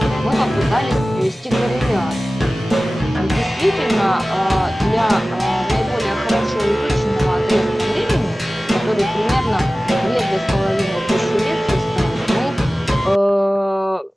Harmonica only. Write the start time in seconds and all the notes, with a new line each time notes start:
0.10 G4 A4 C5
0.30 G4
0.51 E4
0.70 D4 E4 G4
0.90 A4
3.63 G4
3.77 C4 E4 A4
4.08 C5
4.23 E5
4.37 G5
4.83 A5
5.41 A5
5.72 G5
5.88 D5
6.02 C5
6.17 D5
6.33 G4 A4 C5
6.64 A4
9.01 A5
9.32 C6
9.47 A5
9.60 G5
9.76 A5
9.91 G5
10.06 E5
10.21 G5
10.37 E5
10.52 D5
10.67 E5
10.81 D5
10.96 C5
11.11 A4
12.91 C6
13.06 D6